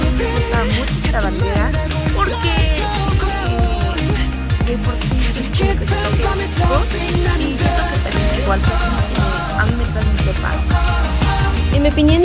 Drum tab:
BD |o-o-o-o-|o-o-o-o-|o-o-o-o-|o-o-o-o-|

BD |o-o-o-o-|o-o-o-o-|